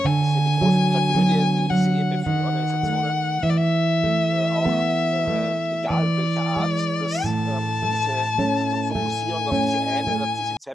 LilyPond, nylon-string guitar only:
\new Staff \with { instrumentName = "Nylon-string guitar" } { \time 3/4 \key a \major \tempo 4 = 53 d8 fis8 <fis b>8 fis8 dis8 a8 | e8 a8 <a b>8 a8 e8 gis8 | a,8 a8 <a cis'>8 a8 <a cis'>8 a8 | }